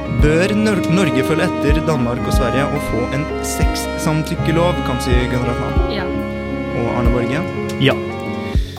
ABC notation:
X:1
M:4/4
L:1/16
Q:1/4=56
K:Dblyd
V:1 name="Violin"
d2 d2 e8 f2 e2 | d16 |]
V:2 name="Cello"
E8 A2 c2 B4 | A3 B A G F8 G2 |]
V:3 name="Grand piano"
(3B,,2 D2 E2 (3G2 E2 B,2 (3A,,2 C2 E2 (3A2 E2 E,2 | (3D,,2 C2 F2 (3A2 F2 A,,2 (3C2 A,,2 F2 (3A2 F2 A,,2 |]
V:4 name="Viola"
G,2 A,2 B,4 C8 | D8 D4 A,2 B,2 |]